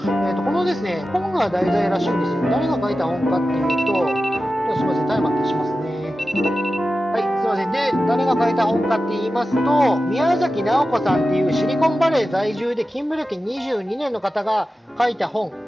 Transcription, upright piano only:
0.04 1.26 G3 medium
0.04 1.27 D4 medium
0.04 1.28 B4 medium
0.09 1.29 F5 medium
1.61 1.96 F3 medium
1.61 1.97 D4 medium
1.61 1.98 A4 medium
1.67 1.99 F5 loud
2.01 2.41 F3 medium
2.01 2.42 D4 medium
2.01 2.43 A4 medium
2.07 2.44 B4 medium
2.41 3.09 C3 medium
2.41 3.09 B3 medium
2.41 3.10 D5 medium
2.46 3.11 E5 medium
3.21 4.43 C3 medium
3.21 4.44 C4 medium
3.21 3.31 D#4 medium
3.26 4.46 B4 medium
3.31 4.48 E4 medium
4.76 5.11 D3 medium
4.76 5.12 C4 medium
4.76 5.13 D#4 medium
4.81 5.14 F#4 medium
5.16 6.11 D3 medium
5.16 6.12 C4 medium
5.16 6.13 D#4 medium
5.21 5.28 F4 medium
5.28 6.17 F#4 medium
6.33 7.57 G3 medium
6.33 7.58 D4 medium
6.33 7.59 F4 medium
6.39 6.46 A#4 medium
6.45 7.63 B4 medium
7.93 8.27 F3 medium
7.93 8.28 C4 medium
7.93 8.29 D4 medium
7.98 8.30 A4 medium
8.32 8.73 F3 medium
8.32 8.74 C4 medium
8.32 8.71 D4 medium
8.37 8.74 A4 medium
8.71 9.40 G3 medium
8.71 9.40 D4 medium
8.71 9.41 E4 medium
8.71 9.41 F4 medium
8.76 9.42 A4 medium
8.76 8.84 A#4 medium
8.83 9.46 B4 medium
9.51 10.74 C3 medium
9.51 10.75 C4 medium
9.51 9.93 E4 medium
9.56 9.94 B4 medium
10.19 10.32 B4 medium
10.19 10.32 E5 medium
10.31 10.55 A4 medium
10.31 10.55 D5 medium
10.59 10.72 G4 medium
10.59 10.72 C5 medium
10.72 10.95 E4 medium
10.72 10.95 B4 medium
10.95 11.33 D4 medium
10.95 11.33 G4 medium
11.09 11.43 D3 loud
11.09 11.44 C4 medium
11.09 11.45 F#4 medium
11.14 11.46 D#5 loud
11.50 12.44 D3 medium
11.50 12.45 C4 medium
11.50 12.46 F#4 medium
11.56 12.47 D#5 medium

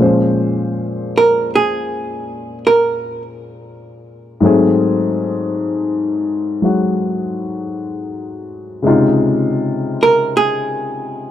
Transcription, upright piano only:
0.00 4.42 A#2 soft
0.00 4.42 F3 soft
0.00 4.43 G#3 soft
0.00 4.43 C#4 soft
0.00 4.44 C5 medium
4.40 8.84 G#2 medium
4.40 6.61 F#3 soft
4.40 8.86 A3 medium
4.45 8.86 C4 soft
4.45 8.87 G#4 medium
6.62 8.84 F#3 soft
6.62 8.82 G#3 soft
6.62 8.86 F#4 soft
8.82 11.31 C3 medium
8.82 11.31 C#3 medium
8.82 11.31 G#3 medium
8.87 11.31 D#4 medium
8.87 11.31 F4 medium

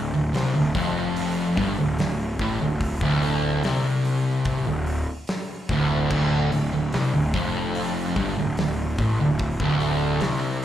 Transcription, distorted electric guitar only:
0.00 0.13 D2 medium
0.14 0.33 D2 medium
0.34 0.53 C3 loud
0.54 0.75 D2 medium
0.76 1.56 F2 loud
1.57 1.77 G2 loud
1.79 1.99 D2 medium
2.00 2.32 D2 medium
2.41 2.60 A2 loud
2.61 2.94 D2 medium
3.02 3.62 D2 loud
3.64 4.66 C3 loud
4.67 5.00 D2 medium
5.70 6.10 D2 loud
6.11 6.51 D2 loud
6.52 6.72 D2 medium
6.73 6.93 D2 medium
6.94 7.13 C3 loud
7.13 7.34 D2 medium
7.35 8.15 F2 loud
8.17 8.36 G2 loud
8.38 8.57 D2 medium
8.59 8.91 D2 medium
9.00 9.18 A2 loud
9.20 9.53 D2 medium
9.61 10.21 D2 loud
10.22 10.65 C3 loud

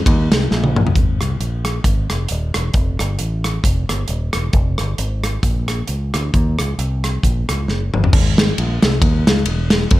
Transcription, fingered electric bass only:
0.06 0.28 D#2 loud
0.33 0.49 C2 medium
0.52 0.89 A#1 medium
0.96 1.17 G#1 medium
1.21 1.38 C2 medium
1.40 1.78 A#1 medium
1.84 2.06 G#1 medium
2.11 2.27 F1 medium
2.31 2.52 D#1 medium
2.56 2.72 E1 medium
2.74 2.96 F1 medium
3.00 3.17 G1 medium
3.20 3.58 A1 medium
3.64 3.86 F1 medium
3.89 4.06 G1 medium
4.09 4.31 D#1 medium
4.35 4.51 E1 medium
4.54 4.75 F1 medium
4.80 4.96 G1 medium
4.98 5.37 G#1 medium
5.43 5.81 A#1 medium
5.89 6.11 C#2 medium
6.14 6.31 D2 medium
6.34 6.56 D#2 medium
6.60 6.76 C#2 medium
6.79 7.17 C2 medium
7.24 7.45 A#1 medium
7.49 7.66 C#2 medium
7.68 7.90 F#1 medium
7.95 8.11 G1 medium
8.13 8.51 G#1 loud
8.58 8.80 A#1 medium
8.83 9.00 C2 medium
9.01 9.23 D#2 loud
9.28 9.44 C#2 medium
9.47 9.85 E1 medium
9.91 10.00 F2 loud

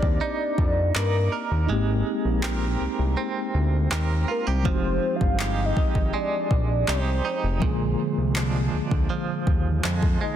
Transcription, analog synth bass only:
0.03 0.19 D#2 medium
0.58 0.92 F2 medium
0.96 1.29 G2 medium
1.51 1.68 D#2 medium
1.70 2.03 G#1 loud
2.25 2.76 A#1 medium
2.80 2.88 C2 medium
2.99 3.16 C2 medium
3.54 3.88 D2 medium
3.92 4.25 D#2 medium
4.47 4.67 C2 medium
4.66 4.99 F1 loud
5.21 5.73 G1 medium
5.77 5.84 G#1 soft
5.95 6.12 G#1 medium
6.51 6.84 A#1 medium
6.88 7.21 C2 medium
7.43 7.60 F1 medium
7.62 7.95 A#1 loud
8.18 8.69 C2 medium
8.73 8.81 D2 soft
8.92 9.08 D2 medium
9.47 9.80 D#2 medium
9.85 10.18 F2 medium

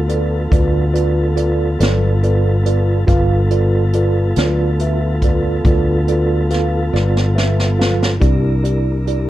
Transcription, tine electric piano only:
0.08 0.41 F4 medium
0.08 0.41 A4 medium
0.08 0.41 B4 soft
0.08 0.41 D5 medium
0.51 0.84 F4 medium
0.51 0.84 A4 medium
0.51 0.84 B4 medium
0.51 0.84 D5 medium
0.94 1.26 F4 medium
0.94 1.26 A4 medium
0.94 1.26 B4 medium
0.94 1.26 D5 medium
1.36 1.69 F4 medium
1.36 1.69 A4 medium
1.36 1.69 B4 medium
1.36 1.69 D5 medium
1.79 2.12 F4 medium
1.79 2.12 A4 medium
1.79 2.12 B4 medium
1.79 2.13 D5 medium
2.23 2.55 F4 medium
2.23 2.55 A4 medium
2.23 2.55 B4 medium
2.23 2.56 D5 medium
2.65 2.98 F4 medium
2.65 2.98 A4 medium
2.65 2.98 B4 medium
2.65 2.98 D5 medium
3.07 3.40 F4 medium
3.07 3.40 A4 medium
3.07 3.40 B4 medium
3.07 3.40 F5 medium
3.51 3.83 F4 medium
3.51 3.83 A4 medium
3.51 3.83 B4 medium
3.51 3.83 D5 medium
3.94 4.26 F4 medium
3.94 4.26 A4 medium
3.94 4.26 B4 medium
3.94 4.26 D5 medium
4.37 4.69 F4 medium
4.37 4.69 A4 medium
4.37 4.69 B4 medium
4.37 4.69 D5 medium
4.80 5.12 F4 medium
4.80 5.12 A4 soft
4.80 5.12 B4 medium
4.80 5.12 E5 medium
5.24 5.55 F4 medium
5.24 5.55 A4 medium
5.24 5.55 B4 medium
5.24 5.56 D5 medium
5.65 5.97 F4 medium
5.65 5.97 A4 soft
5.65 5.98 B4 soft
5.65 5.98 D5 medium
6.08 6.40 F4 medium
6.08 6.40 A4 medium
6.08 6.40 B4 soft
6.08 6.40 D5 medium
6.50 6.83 F4 medium
6.50 6.83 A4 soft
6.50 6.83 B4 medium
6.50 6.83 F5 medium
6.93 7.25 F4 medium
6.93 7.25 A4 medium
6.93 7.26 B4 medium
6.93 7.26 D5 medium
7.35 7.68 F4 medium
7.35 7.68 A4 soft
7.35 7.68 B4 soft
7.35 7.68 E5 medium
7.78 8.11 F4 medium
7.78 8.11 A4 soft
7.78 8.11 B4 soft
7.78 8.11 F5 medium
8.20 8.53 E4 medium
8.20 8.53 G4 medium
8.20 8.53 A#4 medium
8.20 8.54 D5 medium
8.63 8.96 E4 medium
8.63 8.96 G4 soft
8.63 8.96 A#4 soft
8.63 8.96 D5 medium
9.07 9.29 E4 soft
9.07 9.29 G4 soft
9.07 9.29 A#4 medium
9.07 9.29 D5 medium

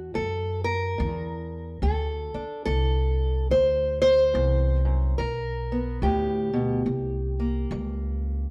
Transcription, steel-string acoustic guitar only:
0.00 1.65 D4 soft
0.00 0.15 F#4 medium
0.14 0.92 D2 medium
0.14 0.64 A4 medium
0.64 1.82 A#4 loud
0.98 1.76 D3 medium
1.83 2.60 D2 medium
1.83 2.64 A4 medium
2.34 5.15 D4 soft
2.65 3.44 D3 medium
2.65 3.50 A4 loud
3.51 4.29 D2 medium
3.51 4.00 C5 loud
4.02 5.18 C5 loud
4.34 4.85 E2 medium
4.85 5.18 F#2 medium
5.18 5.97 G2 medium
5.18 6.02 A#4 medium
5.72 6.84 B3 soft
6.03 6.53 A2 medium
6.03 8.51 G4 medium
6.53 6.86 B2 medium
6.86 7.64 C3 medium
7.40 8.51 A#3 medium
7.72 8.49 G3 medium

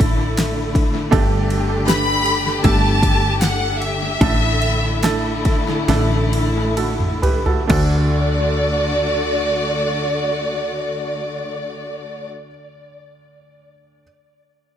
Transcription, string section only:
0.00 4.17 D3 medium
0.00 4.17 A3 medium
0.00 1.09 E4 medium
1.13 4.18 G4 medium
4.21 7.67 D3 medium
4.21 7.66 A3 medium
4.21 7.67 E4 medium
7.70 12.28 D3 medium
7.70 12.28 A3 medium
7.70 12.28 F#4 medium

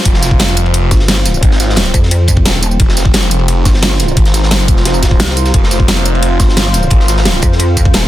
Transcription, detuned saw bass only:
0.05 0.38 F1 medium
0.40 0.90 F1 loud
1.43 1.93 G#1 loud
2.80 3.13 F1 loud
3.14 3.64 F1 loud
4.17 4.67 G#1 loud
4.68 5.18 F1 loud
5.54 5.87 F1 loud
5.88 6.38 F1 loud
6.91 7.41 G#1 loud

